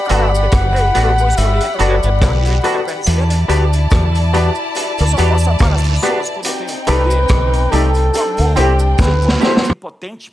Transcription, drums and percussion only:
0.09 closed hi-hat medium
0.09 cabasa medium
0.35 cabasa medium
0.52 kick loud
0.52 cross-stick loud
0.52 closed hi-hat medium
0.52 cabasa medium
0.76 closed hi-hat medium
0.76 cabasa soft
0.95 closed hi-hat medium
0.95 cabasa soft
1.18 cabasa medium
1.37 closed hi-hat medium
1.37 cabasa medium
1.60 closed hi-hat medium
1.60 cabasa soft
1.79 closed hi-hat medium
1.79 cabasa soft
2.03 cabasa medium
2.21 kick loud
2.21 cross-stick loud
2.21 closed hi-hat medium
2.21 cabasa medium
2.21 long guiro medium
2.45 closed hi-hat soft
2.45 cabasa soft
2.64 closed hi-hat medium
2.64 cabasa soft
2.88 closed hi-hat soft
2.88 cabasa medium
3.06 closed hi-hat loud
3.06 cabasa medium
3.30 closed hi-hat medium
3.30 cabasa soft
3.49 closed hi-hat medium
3.49 cabasa medium
3.73 closed hi-hat soft
3.73 cabasa medium
3.91 kick loud
3.91 cross-stick loud
3.91 closed hi-hat medium
3.91 cabasa medium
4.15 closed hi-hat medium
4.15 cabasa soft
4.34 closed hi-hat medium
4.34 cabasa soft
4.55 cabasa medium
4.75 closed hi-hat medium
4.75 cabasa medium
4.98 closed hi-hat medium
4.98 cabasa soft
5.17 closed hi-hat medium
5.17 cabasa soft
5.40 cabasa medium
5.59 kick loud
5.59 cross-stick loud
5.59 closed hi-hat medium
5.59 cabasa medium
5.59 long guiro medium
5.84 closed hi-hat soft
5.84 cabasa soft
6.02 closed hi-hat medium
6.02 cabasa medium
6.26 cabasa medium
6.43 closed hi-hat loud
6.43 cabasa medium
6.68 closed hi-hat medium
6.68 cabasa medium
6.87 closed hi-hat medium
6.87 cabasa medium
7.10 cabasa medium
7.28 kick loud
7.28 cross-stick loud
7.28 closed hi-hat medium
7.28 cabasa medium
7.53 closed hi-hat medium
7.53 cabasa soft
7.72 closed hi-hat medium
7.72 cabasa soft
7.94 closed hi-hat soft
7.94 cabasa medium
8.14 closed hi-hat medium
8.14 cabasa medium
8.37 closed hi-hat medium
8.37 cabasa soft
8.56 closed hi-hat medium
8.56 cabasa soft
8.79 cabasa medium
8.98 kick loud
8.98 snare medium
8.98 cabasa medium
8.98 long guiro medium
9.22 cabasa soft
9.28 snare medium
9.41 snare medium
9.41 cabasa medium
9.57 snare loud
9.65 cabasa medium
9.70 floor tom medium

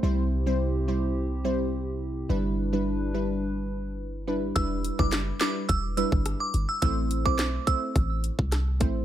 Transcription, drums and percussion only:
4.56 kick loud
4.56 closed hi-hat medium
4.84 closed hi-hat medium
4.99 kick loud
5.12 snare loud
5.12 clap medium
5.12 closed hi-hat medium
5.41 snare loud
5.41 clap loud
5.41 closed hi-hat medium
5.69 kick loud
5.69 closed hi-hat medium
5.97 closed hi-hat medium
6.12 kick loud
6.26 cross-stick medium
6.26 closed hi-hat medium
6.54 closed hi-hat medium
6.82 kick loud
6.82 closed hi-hat medium
7.11 closed hi-hat medium
7.26 kick loud
7.39 snare loud
7.39 clap medium
7.39 closed hi-hat medium
7.67 kick loud
7.67 closed hi-hat medium
7.96 kick loud
7.96 closed hi-hat medium
8.24 closed hi-hat medium
8.39 kick loud
8.52 cross-stick medium
8.52 snare medium
8.52 closed hi-hat medium
8.81 kick loud
8.81 closed hi-hat medium

